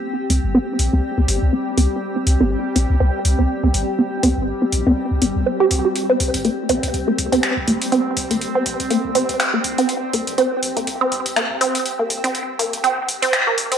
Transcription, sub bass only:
X:1
M:4/4
L:1/16
Q:"Swing 16ths" 1/4=122
K:Dblyd
V:1 name="Sub bass" clef=bass
z2 C,, G,,, z2 B,,, C,, z C,, G,,, C,, z2 C,, z | z2 C,, G,,, z2 B,,, C,, C,, z C,, C,, z C,, G,,, z | z2 C,, G,,, z2 B,,, C,, z C,, G,,, C,, z2 C,, z | z2 C,, G,,, z2 B,,, C,, C,, z C,, C,, z C,, G,,, z |
z2 C,, G,,, z2 B,,, C,, z C,, G,,, C,, z2 C,, z | z2 C,, G,,, z2 B,,, C,, C,, z C,, C,, z C,, G,,, z | z2 C,, G,,, z2 B,,, C,, z C,, G,,, C,, z2 C,, z |]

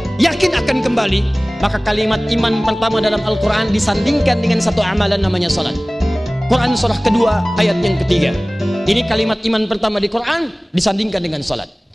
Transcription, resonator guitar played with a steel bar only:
X:1
M:4/4
L:1/8
Q:"Swing" 1/4=232
K:C
V:1 name="Resonator guitar played with a steel bar"
B c d c B A G G- | G2 z f e G c e | f e g _a =a3 f | e d c B _B =B c d |
c3 e f4 | z4 z e f _e | e f g _a g a =a b | a b g e f e d _d |
B c d e f e d B |]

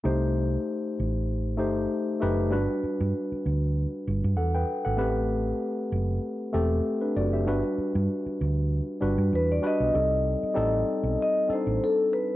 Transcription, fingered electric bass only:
X:1
M:4/4
L:1/16
Q:"Swing 16ths" 1/4=97
K:Clyd
V:1 name="Fingered electric bass" clef=bass
C,,4 z2 A,,,4 G,,,2 z2 F,,,2 | G,,, z2 G,, z2 D,,3 z G,,, G,, E,,2 z _A,,, | A,,,4 z2 F,,,2 z2 E,,,2 z2 F,,,2 | G,,, z2 G,, z2 D,,3 z G,,, G,, E,,2 z B,,, |
C,,3 z A,,,2 z B,,, z3 A,,, z4 |]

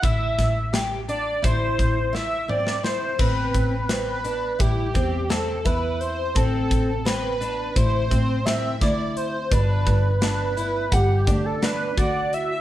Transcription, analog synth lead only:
X:1
M:9/8
L:1/16
Q:3/8=57
K:Ador
V:1 name="Analog synth lead"
e4 z2 d2 c4 e2 d2 c2 | B4 B4 G4 A2 B2 c2 | A4 B4 c4 e2 d2 c2 | B4 B4 G3 A B2 d2 e e |]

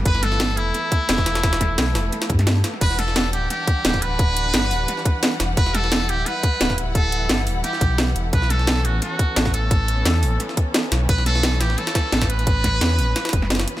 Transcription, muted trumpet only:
X:1
M:4/4
L:1/8
Q:"Swing 16ths" 1/4=174
K:Edor
V:1 name="Muted trumpet"
B A2 E4- E- | E6 z2 | B A2 G G3 B- | B6- B z |
B A2 G B3 z | A3 z G3 z | B A2 F F3 A- | A4- A z3 |
B A2 G A3 B- | B6- B z |]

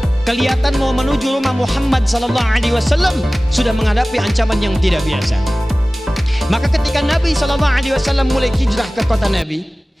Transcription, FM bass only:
X:1
M:4/4
L:1/16
Q:"Swing 16ths" 1/4=127
K:C
V:1 name="FM bass" clef=bass
G,,, z2 G,, z2 G,,,3 G,,, z2 G,,2 A,,,2 | A,,, z2 A,, z2 D,,3 D,,2 D,,3 G,,,2 | G,,, z2 G,, z2 G,,,3 G,,,2 G,,3 A,,,2 | A,,, z2 A,,, z2 D,,3 D,,2 D,,3 G,,,2 |
G,,, z2 G,,, z2 G,,,3 G,,, z2 G,,2 A,,,2 |]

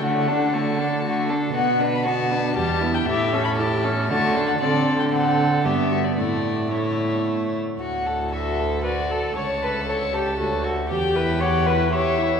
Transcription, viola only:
X:1
M:3/4
L:1/8
Q:1/4=117
K:D
V:1 name="Viola"
A, D A, D A, D | B, D B, D G, B, | E C E C A, D | =C2 C2 B,2 |
A,2 A,3 z | z2 A2 B A | c B A G F A | G B c B c2 |]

